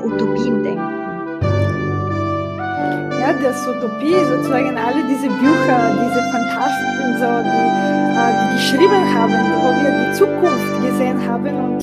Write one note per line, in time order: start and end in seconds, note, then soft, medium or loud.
0.07 0.63 D2 medium
0.07 0.32 G3 medium
0.07 0.32 D4 medium
0.07 0.71 G4 medium
0.07 0.70 B4 loud
0.76 1.38 E4 loud
0.76 1.22 G4 loud
1.26 1.34 B4 medium
1.41 1.98 G1 medium
1.41 2.38 G2 loud
1.41 1.66 F#3 medium
1.41 1.76 D4 medium
1.41 1.66 D4 medium
1.41 2.05 D5 loud
1.76 2.07 F#4 medium
2.09 2.73 E4 medium
2.09 2.56 D5 loud
2.59 2.96 F#5 loud
2.76 3.32 G1 medium
2.76 3.00 F#3 medium
2.76 3.00 D4 medium
2.76 3.08 D4 medium
3.10 3.41 C4 medium
3.10 3.41 D5 loud
3.42 3.74 B3 medium
3.42 4.06 D5 loud
3.76 4.08 A3 medium
4.09 4.66 G1 medium
4.09 4.33 F3 medium
4.09 4.33 C4 medium
4.09 4.77 D4 loud
4.09 4.42 D5 loud
4.44 4.77 E5 loud
4.76 6.77 C4 medium
4.76 5.23 A4 loud
5.27 5.43 B4 loud
5.43 6.00 G1 loud
5.43 5.67 F3 loud
5.43 5.67 C4 loud
5.43 5.75 C5 loud
5.76 6.08 F5 loud
6.10 6.57 F5 loud
6.60 7.39 G5 loud
6.76 11.81 G1 loud
6.76 7.40 G3 medium
6.76 7.08 B3 medium
6.76 7.40 B3 medium
7.09 7.41 D4 loud
7.42 8.07 G3 loud
7.42 8.07 B3 loud
7.42 7.74 E4 loud
7.42 8.06 G5 loud
7.76 8.08 D4 loud
8.10 8.74 G3 loud
8.10 8.41 B3 loud
8.10 8.74 D4 medium
8.10 8.73 G5 loud
8.44 8.75 C4 loud
8.76 9.40 G3 loud
8.76 9.40 B3 loud
8.76 9.26 D4 loud
8.76 9.24 B5 loud
9.27 9.42 G5 loud
9.43 11.81 G3 loud
9.43 11.81 D4 loud
9.43 9.75 E4 loud
9.43 10.28 G5 loud
9.76 10.74 D4 loud
10.45 11.08 D5 loud
10.78 11.41 B3 loud
11.46 11.77 B3 loud